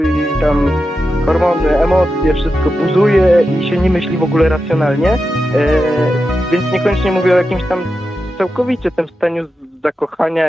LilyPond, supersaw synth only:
\new Staff \with { instrumentName = "Supersaw synth" } { \time 4/4 \key dis \phrygian \tempo 4 = 96 cis''4 ais'4 gis'2 | fis'2 r2 | dis''4 b'4 dis''4 cis''4 | b'2. r4 | }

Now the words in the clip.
i tam hormony, emocje, wszystko buzuje i się nie myśli w ogóle racjonalnie, e, więc niekoniecznie mówię o jakimś tam całkowicie tym staniu zakochania,